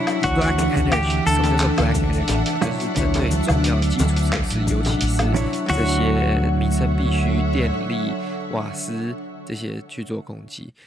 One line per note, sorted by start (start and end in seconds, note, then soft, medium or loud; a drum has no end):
0.00 0.19 F#3 medium
0.00 0.20 D4 medium
0.00 5.65 D4 medium
0.00 0.20 E4 medium
0.00 0.26 E4 medium
0.00 0.20 C#5 medium
0.00 5.65 E5 medium
0.00 5.65 F#5 medium
0.00 0.19 C#6 medium
0.07 closed hi-hat soft
0.07 high bongo medium
0.07 cabasa soft
0.07 low woodblock medium
0.21 0.66 D2 loud
0.21 2.57 E3 medium
0.21 2.58 D4 medium
0.21 2.59 E4 medium
0.21 0.92 F#4 loud
0.21 kick loud
0.21 closed hi-hat medium
0.21 cabasa soft
0.26 2.59 C#5 medium
0.41 closed hi-hat soft
0.41 cabasa soft
0.58 high bongo medium
0.58 high conga medium
0.58 cabasa medium
0.76 1.18 D2 medium
0.76 kick medium
0.76 low conga medium
0.76 cabasa soft
0.91 1.24 G4 loud
0.91 closed hi-hat medium
0.91 high bongo soft
0.91 cabasa soft
0.91 low woodblock medium
1.10 closed hi-hat soft
1.10 cabasa soft
1.26 1.69 D2 loud
1.26 4.97 A4 medium
1.26 high conga medium
1.26 cabasa medium
1.43 closed hi-hat soft
1.43 high bongo medium
1.43 cabasa soft
1.60 clap medium
1.60 closed hi-hat medium
1.60 cabasa soft
1.78 2.20 D2 medium
1.78 closed hi-hat soft
1.78 high bongo soft
1.78 cabasa soft
1.78 low woodblock medium
1.94 kick loud
1.94 cabasa medium
2.13 cabasa soft
2.28 2.40 A1 medium
2.28 closed hi-hat medium
2.28 high bongo medium
2.28 cabasa soft
2.46 closed hi-hat soft
2.46 cabasa soft
2.61 2.92 F#3 medium
2.61 2.92 D4 medium
2.61 2.93 E4 medium
2.61 2.93 C#5 loud
2.61 high bongo soft
2.61 high conga medium
2.61 low conga loud
2.61 cabasa medium
2.61 low woodblock medium
2.80 closed hi-hat soft
2.80 cabasa soft
2.95 3.39 D2 loud
2.95 5.30 F#3 medium
2.95 5.31 D4 medium
2.95 5.32 E4 medium
2.95 5.32 C#5 medium
2.95 kick loud
2.95 closed hi-hat medium
2.95 cabasa soft
3.14 closed hi-hat soft
3.14 high bongo medium
3.14 cabasa soft
3.31 high conga medium
3.31 cabasa medium
3.48 3.90 D2 medium
3.48 high bongo soft
3.48 low conga medium
3.48 cabasa soft
3.48 low woodblock medium
3.64 closed hi-hat medium
3.64 cabasa soft
3.82 closed hi-hat soft
3.82 cabasa soft
3.99 4.41 D2 loud
3.99 high bongo medium
3.99 high conga medium
3.99 cabasa medium
4.16 closed hi-hat soft
4.16 cabasa soft
4.32 kick loud
4.32 clap medium
4.32 closed hi-hat medium
4.32 high bongo medium
4.32 cabasa soft
4.32 low woodblock medium
4.50 4.93 A1 loud
4.50 closed hi-hat medium
4.50 cabasa soft
4.67 kick medium
4.67 cabasa medium
4.85 closed hi-hat soft
4.85 high bongo medium
4.85 low conga medium
4.85 cabasa soft
5.01 5.44 A1 loud
5.01 closed hi-hat medium
5.01 cabasa soft
5.19 closed hi-hat soft
5.19 high bongo medium
5.19 cabasa soft
5.19 low woodblock medium
5.34 5.65 F#3 medium
5.34 5.65 D4 medium
5.34 5.66 E4 medium
5.34 5.66 C#5 loud
5.34 high conga medium
5.34 low conga medium
5.34 cabasa medium
5.53 closed hi-hat soft
5.53 cabasa soft
5.66 7.70 D2 loud
5.66 9.18 D3 medium
5.66 9.86 F#3 medium
5.66 9.87 D4 medium
5.66 9.88 F#4 medium
5.66 9.18 C#5 medium
5.66 9.18 E5 medium
5.66 9.18 F#5 medium
5.66 snare loud
5.66 open hi-hat loud
5.70 9.88 E4 medium
5.70 9.90 C#5 loud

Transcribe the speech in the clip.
Black Energy，什么叫做 Black Energy 呢？就是针对重要基础设施，尤其是这些民生必需电力、瓦斯这些去做攻击。